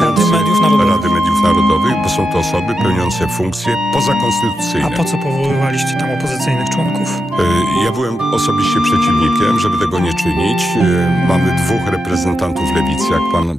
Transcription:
Already playing: A#2 A#3 D4 G4 D6
0.16 G#3 C6
0.59 C4
1.02 G#3 D#4 C6
1.46 C4
1.89 D#3 D#4 G#5
2.35 A#4
2.77 A#2 G3 A#5
2.98 F3 A5
3.05 G3 A#5
3.12 F3 A5
3.23 A#3
3.64 G3 D4 A#5
4.12 A#3
4.58 F3 D4 A5
5.04 G4
5.49 C3 E3 G5
5.96 D4
6.40 G3 E4 A#5
6.85 D4
7.31 G3 E4 C6
7.75 G4
8.19 D3 A#3 D6
8.65 A#3
9.07 F4
9.50 A#3
9.93 F3 F4 A5
9.99 E3 G5
10.06 F3 A5
10.37 G4
10.80 C3 F3 G5
11.22 C4
11.69 F4
12.12 C4
12.55 G3 F4 A#5
12.99 A3 G4 C6

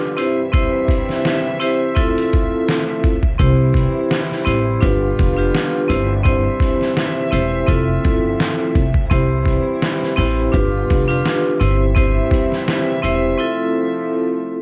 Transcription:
Already playing: D3 G3 B3 D4 F4 G4 B4
0.17 G2 C3 E3 G3 C4 E4 G4 C5 E5, closed hi-hat
0.52 C4 E4 G4 C5, kick, closed hi-hat
0.88 kick, closed hi-hat
1.09 snare
1.25 snare, closed hi-hat
1.59 C4 E4 G4 C5, closed hi-hat
1.95 F3 A3 C4 E4 F4 A4, kick, closed hi-hat
2.18 closed hi-hat
2.33 kick, closed hi-hat
2.68 snare, closed hi-hat
3.04 kick, closed hi-hat
3.23 kick
3.38 C2 C3 E3 G3 C4 E4 G4 C5, kick, closed hi-hat
3.74 kick, closed hi-hat
4.11 snare, closed hi-hat
4.31 snare
4.45 A1 C4 E4 G4 C5, closed hi-hat
4.80 G1 D3 B3 D4 F4 G4 B4, kick, closed hi-hat
5.19 F1, kick, closed hi-hat
5.37 D4 F4 G4 B4
5.54 snare, closed hi-hat
5.88 G1 G2 C3 E3 C4 E4 G4 C5 E5, closed hi-hat
6.23 C4 E4 G4 C5, kick, closed hi-hat
6.60 kick, closed hi-hat
6.81 snare
6.97 snare, closed hi-hat
7.31 E1 C4 E4 G4 C5, closed hi-hat
7.66 F1 F3 A3 C4 E4 F4 A4, kick, closed hi-hat
8.05 G1, kick, closed hi-hat
8.40 snare, closed hi-hat
8.75 F1, kick, closed hi-hat
8.94 kick
9.10 C2 E3 G3 C4 E4 G4 C5, kick, closed hi-hat
9.46 kick, closed hi-hat
9.82 snare, closed hi-hat
10.03 snare
10.16 A1 C4 E4 G4 C5, open hi-hat
10.52 G1 D3 G3 B3 D4 F4 G4 B4, kick, closed hi-hat
10.90 F1, kick, closed hi-hat
11.08 D4 F4 G4 B4
11.26 snare, closed hi-hat
11.60 G1 G2 C3 E3 G3 C4 E4 G4 C5 E5, closed hi-hat
11.95 C4 E4 G4 C5, kick, closed hi-hat
12.31 kick, closed hi-hat
12.52 snare
12.68 snare, closed hi-hat
13.02 E1 C4 E4 G4 C5, closed hi-hat
13.38 F3 A3 C4 E4 F4 A4

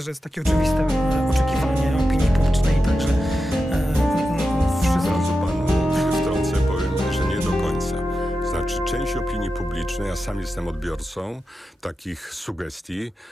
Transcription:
0.45 F1 F2 D#3 G#3 C4 D#4, kick, snare, shaker
0.67 snare, shaker
0.89 D#3 G#3 C4, cross-stick, snare, shaker
1.10 C2, kick, snare, shaker
1.32 C3 C4, kick, snare, shaker
1.54 C2 D#3 G#3 C4, cross-stick, snare, shaker
1.62 C#4
1.76 snare, shaker
1.93 C4
1.98 F1, kick, snare, shaker
2.19 F1 F2 D#3 G#3 A3 C#4, kick, cross-stick, snare, shaker
2.41 snare, shaker
2.63 D#3 A3 C#4, cross-stick, snare, shaker
2.85 C#2 D#3 A3 C#4, kick, snare, shaker
3.06 F2 A3, kick, snare, shaker
3.29 C#2, snare, shaker
3.51 F1 D#3 A3 C4, cross-stick, snare, shaker
3.73 F1, kick, snare, shaker
3.95 A#1 A#2 G#3 C4 D4, kick, snare, shaker
4.17 snare, shaker
4.38 G#3 C4 D4, cross-stick, snare, shaker
4.60 F2, kick, snare, shaker
4.81 F3 C4, kick, snare, shaker
5.03 F2 G#3 C4 D4, cross-stick, snare, shaker
5.25 snare, shaker
5.46 C2 D#4, kick, snare, shaker
5.68 F1 F3 G#3 D#4 G4, kick, cross-stick, snare, shaker
5.90 G4, snare, shaker
6.11 G#3 D#4 G4 G#4, cross-stick, snare, shaker
6.33 C2 G#3 D#4 G4, kick, snare, shaker
6.54 C3 A#4, kick, snare, shaker
6.76 C2, snare, shaker
6.97 G#3 D#4 G4 C5, cross-stick, snare, shaker
7.19 F1, kick, snare, shaker
7.37 F3, shaker
7.41 F1 G#3 F4 C5
7.48 D#4
7.52 G4

